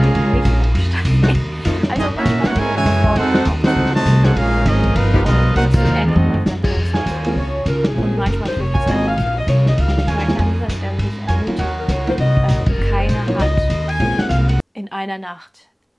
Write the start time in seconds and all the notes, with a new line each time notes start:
Already playing: C2 G#3 C#4 F4 G#4 A#4 F5
0.03 F3 A#3 C#4 G#4, ride
0.15 C#2, kick, ride
0.33 kick
0.45 A#1, kick, hi-hat pedal, ride
0.64 ride
0.75 F2, kick, ride
1.05 C2, kick, hi-hat pedal, ride
1.23 F3 A3 D#4 F#4, snare, ride
1.35 D#2, kick, ride
1.65 F2 F3 A3 D#4 F4, kick, hi-hat pedal, ride
1.83 snare
1.95 F#2 C4 D#4 E4 G#4 D#5, kick, ride
2.14 A#3 C#4 E4 F#4 A#4 E5, muted upright bass stroke
2.26 A#2, kick, hi-hat pedal, ride
2.44 E3 A#3 C#4 E4 F#4 A#4 C#5 F#5, muted upright bass stroke, snare
2.56 G#2 G#3 E4 A#4 C#5 G#5, kick, ride
2.75 C#3 E3 G#3 F#4 C#5 E5 G#5
2.86 F#2, kick, hi-hat pedal, ride
3.04 kick
3.15 F2 C4 D#4 F#4 A4 C5 F#5, kick, ride
3.34 F3 A3 D#4 F#4, snare
3.45 D#2, kick, hi-hat pedal, ride
3.64 C4 D#4 F#4 A4 C5 F#5, snare, ride
3.76 C#2
3.85 snare
3.94 C3 D#3 A3 F#4 C5 D#5 A5, snare
4.06 C2, kick, hi-hat pedal, ride
4.23 F3 A#3 C4 C#4 D#4 F#4 G#4 A4 C5 F#5, snare, ride
4.35 A#1 G#3 C#4 F4 G#4 A#4 F5, kick, ride
4.66 G#1 F3 G#3 C#4 D#4 G#4 A#4 D#5, kick, hi-hat pedal, ride
4.83 kick, ride
4.95 G1 F3 B3 D#4 F4 A#4 B4 F5, kick, ride
5.13 F3 B3 D#4 G4, kick
5.26 B1 F3 B3 D#4 F4 A#4 D#5, kick, hi-hat pedal, ride
5.55 C2 F#3 A#3 C4 D#4 F#4 A#4 C5 F#5, kick, ride
5.73 F#3 A#3 D#4 F4 A#4 C5 F5, kick, crash
5.85 D#2, hi-hat pedal
6.04 A3 C4 D#4 F#4 A4 D#5, high tom
6.15 F2, high tom
6.34 muted upright bass stroke, floor tom
6.46 F#2, snare, hi-hat pedal
6.63 G#3 C#4 F4 G#4, kick, crash
6.76 F2, kick
6.94 F4 G#4 A#4 C#5 G#5, snare
7.06 D#2 C5, kick, hi-hat pedal, ride
7.24 G#3 A#3 C4 C#4 F4 A#4, ride
7.36 C#2 C#5, kick
7.66 C#2 A#4, kick, hi-hat pedal, ride
7.84 G#4, snare, ride
7.96 A#1 G#3 A#3 C4 C#4 F4
8.17 A#4
8.26 F#1 A#4, kick, hi-hat pedal, ride
8.45 C5, muted upright bass stroke, snare, ride
8.56 F1 C#5, kick
8.74 F4 A#4 C#5 G#5, kick
8.86 G#1 G#3 A#3 C4 C#4 F4 D#5, kick, hi-hat pedal, ride
9.08 F5
9.17 A#1, kick, ride
9.38 D#5
9.47 C2 C#5, kick, hi-hat pedal, ride
9.66 D#5, snare
9.77 C#2 F5, kick, ride
9.88 snare
9.98 snare
10.07 D#2 F4 A#4 C#5 G#5, kick, hi-hat pedal, ride
10.18 snare
10.27 G#3 A#3 C4 C#4 F4, snare
10.38 F2, kick, ride
10.68 F#2, kick, hi-hat pedal, ride
10.99 G#2, kick, ride
11.28 F2 F4 A#4 C#5 G#5, kick, hi-hat pedal, ride
11.46 F#3 A#3 C#4 D#4 F4, muted upright bass stroke, ride
11.58 D#2 D#4 A#4 C#5 F#5, kick, ride
11.79 A#4
11.88 C#2 C#5, kick, hi-hat pedal, ride
12.07 F#3 A#3 C#4 D#4 F4 C5, ride
12.18 C2 D#5, kick, ride
12.37 kick
12.48 A#1, kick, hi-hat pedal, ride
12.59 F#1
12.66 D#1 A#4, kick, crash
12.78 F#1
12.99 C5
13.09 A#1, kick, hi-hat pedal, ride
13.27 F#3 A#3 C#4 D#4 F4 C#5, ride
13.39 C#2 D#5, kick, snare, ride
13.58 kick
13.69 D#2, kick, hi-hat pedal, ride
13.89 G#5, ride
14.00 A#1 G#3 A#3 C4 C#4 F4, kick, ride
14.18 F#5, muted upright bass stroke, snare
14.30 C2 F5, kick, hi-hat pedal, ride
14.49 F#5, ride